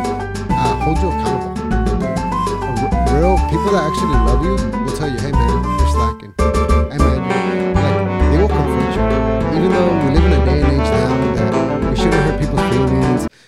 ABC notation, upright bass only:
X:1
M:4/4
L:1/8
Q:1/4=199
K:G
V:1 name="Upright bass" clef=bass
G,,,3 B,,,3 D,,2- | D,,3 A,,,2 A,,, G,,,2- | G,,,3 B,,,3 D,,2- | D,,3 A,,,2 A,,, G,,,2- |
G,,,3 B,,,3 D,,2 | z2 D,, D,, D,, z D,, z | z3 G,,3 D,,2- | D,,3 A,,,3 G,,,2- |
G,,,3 D,,3 D,,2- | D,,3 A,,,3 G,,,2- | G,,,3 D,,3 D,,2 |]